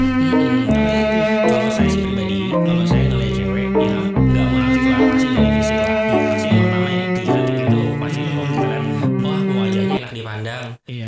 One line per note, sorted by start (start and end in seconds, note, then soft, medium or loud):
0.00 0.49 G2 medium
0.00 0.68 C4 medium
0.33 0.60 D#4 medium
0.33 0.60 A#4 medium
0.68 1.59 D2 medium
0.68 1.80 A3 loud
1.43 1.70 F4 medium
1.43 1.71 B4 medium
1.79 2.69 D#2 medium
1.79 2.53 G3 medium
2.51 2.93 F3 medium
2.51 2.80 D#4 medium
2.51 2.82 C5 medium
2.91 3.94 C2 medium
2.91 4.19 G3 medium
3.75 4.06 D#4 medium
3.75 4.07 A4 medium
4.17 5.16 C2 medium
4.17 5.39 C4 medium
4.99 5.28 D#4 medium
4.99 5.28 A4 medium
5.37 6.29 D2 medium
5.37 6.52 A3 medium
6.13 6.41 D4 medium
6.13 6.41 F#4 medium
6.51 7.45 A2 medium
6.51 7.27 F#3 medium
7.27 7.69 C3 medium
7.27 7.57 D4 medium
7.27 7.57 F#4 medium
7.67 8.79 A#2 medium
7.67 9.05 D3 medium
8.57 8.92 D4 medium
8.57 8.92 G4 medium
9.03 9.97 C3 medium
9.03 9.97 G3 medium
9.91 9.97 D#4 soft
9.91 9.97 G4 soft